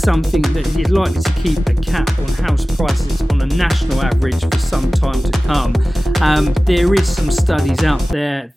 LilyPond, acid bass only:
\new Staff \with { instrumentName = "Acid bass" } { \clef bass \time 4/4 \key f \lydian \tempo 4 = 147 e16 e'16 e16 f16 f'16 e16 e16 e'16 e16 f16 f'16 e16 e16 e'16 e16 f16 | f'16 e16 e16 e'16 e16 f16 f'16 e16 e16 e'16 e16 f16 f'16 e16 e16 e'16 | e16 f16 f'16 e16 e16 e'16 e16 f16 f'16 e16 e16 e16 e'16 r16 e'16 f16 | f16 f16 g'16 f16 f16 f'16 f16 f16 g'16 f16 f16 f'16 f16 f16 g'16 f16 |
f16 f'16 f16 f16 g'16 f16 f16 f'16 f16 f16 g'16 f16 f16 f'16 f16 f16 | }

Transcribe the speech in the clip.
something that is likely to keep a cap on house prices on a national average for some time to come. Um, there is some studies out there